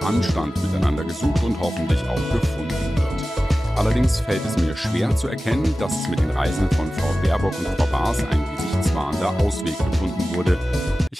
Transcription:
Already playing: E4 A4 E5, downlifter
0.01 F#3 A3 E4 F#4 G#4 A4 C#5, open hi-hat, tambourine, low conga
0.16 F#2, closed hi-hat, tambourine
0.28 F#3 A3 E4 G#4 B4, kick, snare, closed hi-hat, tambourine
0.43 closed hi-hat
0.56 F#2, open hi-hat, tambourine, high conga
0.69 closed hi-hat, tambourine
0.82 F#4 G#4 A4 E5, kick, closed hi-hat, tambourine
0.96 F#3 A3 E4 G#4, closed hi-hat
1.09 muted clean electric guitar stroke, open hi-hat, tambourine
1.22 A1 F#3 A3 E4 F#4 G#4 A4 E5 G#5, kick, closed hi-hat, tambourine
1.36 kick, snare, closed hi-hat, tambourine
1.50 closed hi-hat, tambourine
1.63 open hi-hat, tambourine, high conga
1.77 finger snap, closed hi-hat, tambourine
1.89 B1 D4 A4 B4 C#5, kick, closed hi-hat, tambourine
2.04 closed hi-hat
2.16 D3 B3 C#4 D4 A4 B4 C#5, open hi-hat, tambourine, low conga
2.31 F#1, closed hi-hat, tambourine
2.42 D3 B3 A4 C#5, kick, snare, closed hi-hat, tambourine
2.58 closed hi-hat
2.70 F#1 B4, finger snap, open hi-hat, tambourine, high conga
2.84 closed hi-hat, tambourine
2.97 F#1 D4 A4 B4 C#5, kick, closed hi-hat, tambourine
3.10 F#1 D3 B3 C#4 A4, closed hi-hat
3.23 muted clean electric guitar stroke, open hi-hat, tambourine
3.37 F#1 D4 A4 B4 C#5, closed hi-hat, tambourine
3.50 kick, snare, open hi-hat, tambourine
3.64 A1, closed hi-hat, tambourine
3.76 E4 G#4 A4 B4 C#5, open hi-hat, tambourine
3.90 finger snap, closed hi-hat, tambourine, high conga, low conga
4.03 kick, closed hi-hat, tambourine
4.18 closed hi-hat
4.30 C#3 A3 B3 G#4 A4 B4 C#5, open hi-hat, tambourine, low conga
4.44 A2, closed hi-hat, tambourine
4.57 C#3 A3 B3 B4, kick, snare, closed hi-hat, tambourine
4.72 closed hi-hat
4.84 A2, open hi-hat, tambourine, high conga
4.98 closed hi-hat, tambourine
5.10 G#4 A4 B4 C#5, kick, closed hi-hat, tambourine
5.24 C#3 A3 B3 G#4, closed hi-hat
5.37 muted clean electric guitar stroke, open hi-hat, tambourine
5.51 C#2 C#3 A3 B3 G#4 A4 B4 C#5, kick, closed hi-hat, tambourine
5.64 kick, snare, closed hi-hat, tambourine
5.78 C#3 A3 B3 G#5, closed hi-hat, tambourine
5.91 open hi-hat, tambourine, high conga
6.05 finger snap, closed hi-hat, tambourine
6.17 B1 D4 E4 F#4 A4 B4 C#5 E5, kick, closed hi-hat, tambourine
6.32 closed hi-hat
6.44 D3 B3 C#4 D4 A4 B4 C#5, open hi-hat, tambourine, low conga
6.59 F#1, closed hi-hat, tambourine
6.71 D3 B3 A4 C#5, kick, snare, closed hi-hat, tambourine
6.86 closed hi-hat
6.97 F#1 C#5, finger snap, open hi-hat, tambourine, high conga
7.12 closed hi-hat, tambourine
7.25 F#1 D4 A4 B4 C#5, kick, closed hi-hat, tambourine
7.39 F#1 D3 B3 C#4 A4, closed hi-hat
7.52 B4, muted clean electric guitar stroke, open hi-hat, tambourine
7.65 F#1 D4 A4 B4 E5, closed hi-hat, tambourine
7.78 B4, kick, snare, open hi-hat, tambourine
7.92 B1, closed hi-hat, tambourine
8.05 open hi-hat, tambourine
8.18 finger snap, closed hi-hat, tambourine, high conga, low conga
8.31 F#4 G#4 A4 E5, kick, closed hi-hat, tambourine
8.46 closed hi-hat
8.58 F#3 A3 E4 F#4 G#4 A4 F#5, open hi-hat, tambourine, low conga
8.73 F#2, closed hi-hat, tambourine
8.85 F#3 A3 E4 G#4 B4, kick, snare, closed hi-hat, tambourine
9.00 closed hi-hat
9.12 F#2, open hi-hat, tambourine, high conga
9.26 closed hi-hat, tambourine
9.39 F#4 G#4 A4 E5, kick, closed hi-hat, tambourine
9.53 F#3 A3 E4 G#4, closed hi-hat
9.66 muted clean electric guitar stroke, open hi-hat, tambourine
9.79 A1 F#3 A3 E4 F#4 G#4 A4 C#5 G#5, kick, closed hi-hat, tambourine
9.92 kick, snare, closed hi-hat, tambourine
10.07 closed hi-hat, tambourine
10.19 open hi-hat, tambourine, high conga
10.34 finger snap, closed hi-hat, tambourine
10.46 B1 D4 A4 B4 C#5, kick, closed hi-hat, tambourine
10.61 closed hi-hat
10.73 D3 B3 C#4 D4 A4 B4 D5, open hi-hat, tambourine, low conga
10.87 F#1, closed hi-hat, tambourine
10.99 D3 B3 A4, kick, snare, closed hi-hat, tambourine

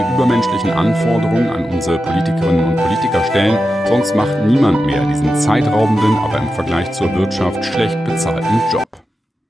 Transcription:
Already playing: F#2 D#4 F#4 B4 D#5 F#5 A5
0.28 D#4 F#4 B4 D#5 F#5 B5
0.46 D#5 F#5
0.65 E3 E4 G4 B4 E5 G5
0.99 E4 G4 B4 E5 G5
1.18 E4 B4 G5
1.35 B2 E4 G4 B4 E5 G5
1.71 E4 G4 B4 E5 G5
1.88 E4 B4 G5
2.06 E3 E4 G4 B4 E5 G5
2.41 E4 G4 B4 E5 G5
2.58 E4 B4 G5
2.77 B2 E4 G4 B4 E5 G5 A5
3.12 E4 G4 B4 E5 G5
3.29 E4 B4 E5 G5
3.45 G4 B4 D5 G5
3.49 G2 D5 B5
3.84 D4 G4 B4 D5 G5 B5
4.01 B4 D5 B5
4.19 D3 G4 B4 D5 G5 B5
4.54 D4 G4 B4 D5 G5 B5
4.74 B4 D5 B5
4.91 D3 A4 D5 F#5
5.24 D4 F#4 A4 D5 F#5
5.45 D5 F#5
5.61 A2 A4 D5 F#5
5.80 A5
5.96 D4 F#4 A4 D5 F#5 B5
6.12 D5 F#5 A5
6.31 C3 E4 G4 C5 E5 G5
6.66 C4 E4 G4 C5 E5 G5
6.84 E4 C5 G5
7.02 G2 E4 G4 C5 E5 G5
7.37 C4 E4 G4 C5 E5 G5
7.55 E4 C5 G5
7.73 E3 E4 G4 B4 E5 G5
8.08 B3 E4 G4 B4 E5 G5
8.26 E4 B4 G5
8.43 B2 E4 G4 B4 E5 G5 A5
8.78 B3 E4 G4 E5 G5

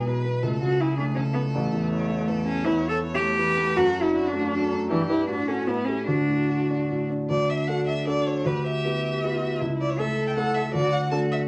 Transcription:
Already playing: B1 B2 G#3 B3 E4
0.06 B2 B4
0.24 B3
0.42 C#2 A3 A4
0.62 C#3 F#4
0.80 E4 G#4
0.97 A3 D4
1.15 C#3 C#4 A4
1.33 A3 B3
1.53 A1 A3
1.73 E2
1.91 E4 C#5
2.09 A3
2.27 E2 A4
2.46 A3 C#4
2.64 E2 E4 C#5
2.83 E3
2.89 A4
3.03 E4 C#5
3.14 G4
3.20 A3
3.39 E3 B4
3.57 A3
3.76 F#2 F#4 A4
3.94 F#3
4.02 E4
4.13 D4 F#4
4.27 D4
4.33 A3
4.51 F#3 A4
4.72 A3
4.89 G2 E3 G4
5.09 E4 G4 B4
5.28 A2 D4 F#4
5.47 C#4 F#4 A4
5.67 A2 B3 E4
5.85 C#4 G4 A4
6.06 D2 D4 F#4
6.28 A2
6.49 F#4
6.70 D4
6.90 A2
7.10 D4
7.30 D2 D4 D5
7.50 E5
7.68 D4 F#4 A4 F#5
7.87 E5
8.06 D4 F#4 A4 D5
8.26 C#5
8.45 D2 G4 B4
8.66 E5
8.84 B3 E4 G4
9.24 B3 E4 F#4 G4
9.61 C#2 E4
9.81 D5
9.90 C#5
9.98 A3 E4 A4 E5
10.27 G5
10.36 A3 E4 A4 F#5
10.54 E5
10.73 D2 F#4 D5
10.93 F#5
11.10 A3 D4 F#4 A4 A5
11.32 E5

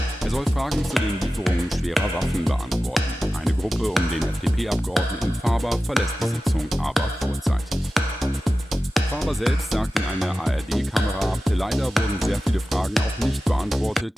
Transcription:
0.09 snare, shaker
0.21 D#1, closed hi-hat, open hi-hat
0.34 snare, shaker
0.46 kick, closed hi-hat, shaker
0.59 snare, shaker
0.71 F1, snare, closed hi-hat, open hi-hat
0.78 snare, closed hi-hat
0.84 snare, closed hi-hat, shaker
0.90 snare, closed hi-hat
0.96 finger snap, kick, snare, closed hi-hat, shaker
1.09 shaker
1.21 F1, closed hi-hat, open hi-hat
1.34 snare, shaker
1.46 finger snap, kick, closed hi-hat, shaker
1.59 snare, shaker
1.71 F1, closed hi-hat, open hi-hat
1.84 shaker
1.97 finger snap, kick, snare, closed hi-hat, shaker
2.09 snare, shaker
2.22 F1, snare, closed hi-hat, open hi-hat
2.34 snare, shaker
2.47 kick, closed hi-hat, shaker
2.59 snare, shaker
2.72 A#1, closed hi-hat, open hi-hat
2.84 shaker
2.97 finger snap, kick, snare, closed hi-hat, shaker
3.09 shaker
3.21 G#1, closed hi-hat, open hi-hat
3.34 shaker
3.47 kick, closed hi-hat, shaker
3.59 snare, shaker
3.72 A#1, open hi-hat
3.84 snare, shaker
3.97 finger snap, kick, snare, shaker
4.09 snare, shaker
4.22 G#1, closed hi-hat, open hi-hat
4.34 snare, shaker
4.47 kick, closed hi-hat, shaker
4.59 snare, shaker
4.72 A#1, closed hi-hat, open hi-hat
4.84 shaker
4.96 finger snap, kick, snare, closed hi-hat, shaker
5.09 shaker
5.22 A#1, closed hi-hat, open hi-hat
5.34 shaker
5.47 kick, closed hi-hat, shaker
5.59 snare, shaker
5.72 A#1, closed hi-hat, open hi-hat
5.84 shaker
5.96 finger snap, kick, snare, closed hi-hat, shaker
6.09 snare, shaker
6.21 A#2, snare, closed hi-hat, open hi-hat
6.34 snare, shaker
6.46 kick, closed hi-hat, shaker
6.59 snare, shaker
6.71 F#1, closed hi-hat, open hi-hat
6.84 shaker
6.96 finger snap, kick, snare, closed hi-hat, shaker
7.09 shaker
7.21 C#2, closed hi-hat, open hi-hat
7.34 shaker
7.46 kick, closed hi-hat, shaker
7.59 snare, shaker
7.71 F#1, open hi-hat
7.84 snare, shaker
7.97 finger snap, kick, snare, closed hi-hat, shaker
8.08 snare, shaker
8.22 C#2, closed hi-hat, open hi-hat
8.34 snare, shaker
8.47 kick, closed hi-hat, shaker
8.59 snare, shaker
8.71 F#1, closed hi-hat, open hi-hat
8.84 shaker
8.96 finger snap, kick, snare, closed hi-hat, shaker
9.09 shaker
9.21 F#1, closed hi-hat, open hi-hat
9.34 shaker
9.46 finger snap, kick, closed hi-hat, shaker
9.59 snare, shaker
9.71 F#1, closed hi-hat, open hi-hat
9.84 shaker
9.97 finger snap, kick, snare, closed hi-hat, shaker
10.09 snare, shaker
10.21 F#2, snare, closed hi-hat, open hi-hat
10.34 snare, shaker
10.46 kick, closed hi-hat, shaker
10.59 snare, shaker
10.71 C#2, closed hi-hat, open hi-hat, ride
10.84 shaker
10.96 finger snap, kick, snare, closed hi-hat, shaker
11.09 shaker
11.21 A#1, closed hi-hat, open hi-hat, ride
11.34 shaker
11.46 kick, closed hi-hat, shaker
11.59 snare, shaker
11.71 C#2, open hi-hat, ride
11.84 snare, shaker
11.97 finger snap, kick, snare, shaker
12.09 snare, shaker
12.22 A#1, closed hi-hat, open hi-hat, ride
12.34 snare, shaker
12.46 kick, closed hi-hat, shaker
12.59 snare, shaker
12.71 C#2, closed hi-hat, open hi-hat, ride
12.84 shaker
12.96 finger snap, kick, snare, closed hi-hat, shaker
13.09 shaker
13.21 C#2, closed hi-hat, open hi-hat, ride
13.34 shaker
13.46 kick, closed hi-hat, shaker
13.59 snare, shaker
13.71 C#2, closed hi-hat, open hi-hat, ride
13.84 shaker
13.96 finger snap, kick, snare, closed hi-hat, shaker

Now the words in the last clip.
Er soll Fragen zu den Lieferungen schwerer Waffen beantworten. Eine Gruppe um den FDP-Abgeordneten Faber verlässt die Sitzung aber vorzeitig. Faber selbst sagt in einer ARD-Kamera, leider wurden sehr viele Fragen auch nicht beantwortet,